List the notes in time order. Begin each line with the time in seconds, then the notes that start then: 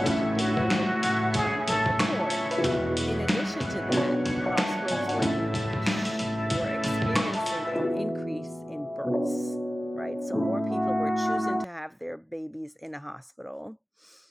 Already playing: C#5 F#5
0.01 A2 C#3 E3 A3 E4 C#5
0.06 A1 C#4 E4, kick, closed hi-hat
0.11 E5
0.37 F#4, closed hi-hat
0.57 kick
0.70 finger snap, snare, closed hi-hat
1.03 A1, closed hi-hat
1.34 G#4, kick, closed hi-hat
1.67 A1 A4, closed hi-hat
1.86 kick
1.99 G#5 C#6, finger snap, snare, closed hi-hat
2.19 E5 A5
2.30 closed hi-hat
2.50 B4 E5, closed hi-hat
2.58 E3 B3
2.63 E1 F#3 G#3 B3 F#4 G#4, kick, closed hi-hat
2.68 E5
2.97 closed hi-hat
3.29 finger snap, snare, closed hi-hat
3.60 G#1, kick, closed hi-hat
3.88 B2 B3
3.92 B1 D3 C#4 F#4 C#5, closed hi-hat
3.97 D4 C#5
4.26 B1, kick, closed hi-hat
4.46 C#5 F#5
4.57 E5 A5, finger snap, snare, closed hi-hat
4.88 G#1 D5 G#5, closed hi-hat
5.08 C#5 F#5, closed hi-hat
5.18 A2 A3
5.22 A1 C#3 E3 A3 C#4 E4 A4, kick, closed hi-hat
5.27 E5
5.54 kick, closed hi-hat
5.73 kick
5.87 finger snap, snare, closed hi-hat
6.05 closed hi-hat
6.19 A1, closed hi-hat
6.50 kick, closed hi-hat
6.84 A1, closed hi-hat
7.02 kick
7.16 G#5 C#6, finger snap, snare, closed hi-hat
7.34 E5 A5, closed hi-hat
7.46 closed hi-hat
7.66 B4 E5
7.75 E3 B3
7.80 F#4 G#4
7.85 E5
9.04 B2 B3
9.09 D4 F#4
9.14 C#5
10.33 A2 A3
10.38 C#4 E4
10.43 E5
10.70 F#4